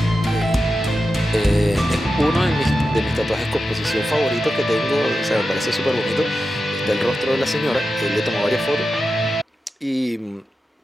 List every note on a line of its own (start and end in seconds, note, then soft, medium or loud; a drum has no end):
0.00 0.14 A1 medium
0.00 0.21 A2 medium
0.00 0.22 E3 medium
0.00 1.71 A3 medium
0.00 2.30 E4 medium
0.00 1.71 C5 medium
0.00 0.24 C6 loud
0.24 0.44 A1 medium
0.24 0.51 A2 medium
0.24 0.52 E3 medium
0.24 0.40 G5 medium
0.24 ride medium
0.43 0.85 E5 medium
0.54 0.74 A1 medium
0.54 0.83 A2 medium
0.54 0.83 E3 medium
0.54 0.83 A3 medium
0.54 kick loud
0.54 ride loud
0.84 1.05 A1 medium
0.84 1.12 A2 medium
0.84 1.12 E3 medium
0.84 1.15 C5 loud
0.84 ride medium
1.14 1.34 A1 loud
1.14 1.43 A2 medium
1.14 1.43 E3 loud
1.14 1.43 A3 medium
1.14 ride medium
1.44 1.65 A1 medium
1.44 1.72 A2 medium
1.44 1.72 E3 loud
1.44 kick medium
1.44 ride medium
1.74 1.95 E1 loud
1.74 2.03 E2 loud
1.74 2.03 B2 loud
1.74 2.04 E3 loud
1.74 2.34 B4 medium
1.74 2.34 E5 medium
1.74 snare medium
1.78 1.91 D6 loud
1.90 snare medium
2.05 2.25 C2 medium
2.05 2.33 E2 medium
2.05 2.34 B2 loud
2.05 2.34 E3 loud
2.05 2.20 A5 medium
2.20 2.36 D6 loud
2.20 high tom medium
2.34 2.55 D2 medium
2.34 2.63 D3 medium
2.34 2.63 A3 loud
2.34 2.63 D4 loud
2.34 2.94 D4 medium
2.34 2.94 A4 medium
2.34 2.94 E5 medium
2.34 mid tom medium
2.52 2.65 A5 medium
2.65 2.85 D2 medium
2.65 2.92 D3 medium
2.65 2.92 A3 medium
2.65 2.95 A5 medium
2.65 floor tom loud
2.80 floor tom medium
2.95 3.24 A2 medium
2.95 3.25 E3 loud
2.95 5.32 A3 medium
2.95 3.26 A3 medium
2.95 5.33 E4 medium
2.95 5.33 C5 medium
3.26 3.54 A2 medium
3.26 3.55 E3 medium
3.26 3.55 A3 medium
3.55 3.84 A2 medium
3.55 3.84 E3 medium
3.55 3.85 A3 medium
3.85 4.14 A2 medium
3.85 4.14 E3 loud
3.85 4.15 A3 loud
3.85 4.16 C5 medium
4.14 4.43 A2 loud
4.14 4.43 E3 loud
4.14 4.44 A3 loud
4.14 4.44 E5 loud
4.44 4.73 A2 medium
4.44 4.74 E3 medium
4.44 4.74 A3 medium
4.44 5.01 D5 loud
4.74 5.02 A2 medium
4.74 5.03 E3 medium
4.74 5.04 A3 loud
5.04 5.32 A2 medium
5.04 5.33 E3 medium
5.04 5.33 A3 medium
5.04 5.36 C5 medium
5.35 5.62 G2 loud
5.35 5.63 D3 loud
5.35 5.64 G3 loud
5.35 7.43 G3 medium
5.35 7.43 D4 medium
5.35 7.43 A4 medium
5.35 6.21 B4 loud
5.63 5.93 G2 medium
5.63 5.93 D3 medium
5.63 5.94 G3 medium
5.94 6.23 G2 medium
5.94 6.23 D3 medium
5.94 6.24 G3 medium
6.24 6.53 G2 medium
6.24 6.54 D3 loud
6.24 6.55 G3 medium
6.24 7.41 B4 medium
6.54 6.83 G2 loud
6.54 6.84 D3 loud
6.54 6.84 G3 loud
6.84 7.13 G2 medium
6.84 7.14 D3 medium
6.84 7.15 G3 loud
7.14 7.42 G2 medium
7.14 7.43 D3 loud
7.14 7.43 G3 medium
7.44 7.73 A2 loud
7.44 7.74 E3 loud
7.44 7.75 A3 loud
7.44 9.42 A3 medium
7.44 9.42 E4 medium
7.44 9.42 C5 medium
7.74 8.03 A2 loud
7.74 8.04 E3 medium
7.74 8.05 A3 loud
7.74 8.36 C5 medium
8.04 8.33 A2 medium
8.04 8.34 E3 medium
8.04 8.35 A3 loud
8.33 8.63 A2 medium
8.33 8.64 E3 medium
8.33 8.66 A3 medium
8.33 8.94 D5 loud
8.65 8.93 A2 medium
8.65 8.93 E3 loud
8.65 8.95 A3 loud
8.94 9.22 A2 medium
8.94 9.23 E3 loud
8.94 9.25 A3 loud
8.94 9.42 E5 medium
9.23 9.42 A2 medium
9.23 9.42 E3 medium
9.23 9.42 A3 medium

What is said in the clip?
Ok. Eh, es uno de mis, de mis tatuajes composición favoritos que tengo. O sea, me parece súper bonito. Está el rostro de la señora. Él le tomó varias fotos. Y mm,